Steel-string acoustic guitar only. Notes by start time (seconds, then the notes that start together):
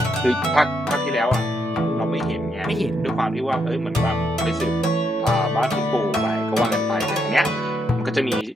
Already playing: D3 F#3 B3
0.00 F#2
0.42 D3 F#3 B3
0.87 F#3 B3 D4
1.32 A2
1.76 C#3 E3 A3
2.20 E2
2.64 C#3 E3 A3
3.08 A2
3.52 C#3 E3 A3
3.96 E2
4.41 E3 A3 C#4
4.83 E3 A3 C#4
5.27 D3
5.71 A3 D4 F#4
6.16 A2
6.58 A3 D4 F#4
7.02 D3
7.45 A3 D4 F#4
7.89 A2
8.32 A3 D4 F#4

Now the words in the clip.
คือภาคภาคที่แล้วอะอืมเราไม่เห็นไงไม่เห็นด้วยความที่ว่า เอ้ยเหมือนแบบไปสืบอ่าบ้านคุณปู่ไปก็ว่ากันไปแต่อันเนี้ยมันก็จะมี